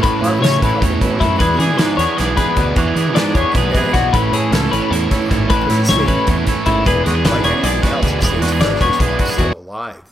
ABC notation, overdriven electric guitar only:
X:1
M:7/8
L:1/8
Q:1/4=154
K:A
V:1 name="Overdriven electric guitar"
[A,CEAc] [EAc] [CEAc] [EAc] [A,CEAc] [EAc] [CEAc] | [E,G,B,EGd] [B,EGd] [B,EGd] [B,EGd] [E,G,B,EGd] [B,EGd] [B,EGd] | [E,G,B,EGd] [B,EGd] [B,EGd] [B,EGd] [E,G,B,EGd] [B,EGd] [B,EGd] | [A,CEAc] [EAc] [CEAc] [EAc] [A,CEAc] [EAc] [CEAc] |
[A,CEAc] [EAc] [CEAc] [EAc] [A,CEAc] [EAc] [CEAc] | [E,G,B,EGd] [B,EGd] [B,EGd] [B,EGd] [E,G,B,EGd] [B,EGd] [B,EGd] | [E,G,B,EGd] [B,EGd] [B,EGd] [B,EGd] [E,G,B,EGd] [B,EGd] [B,EGd] |]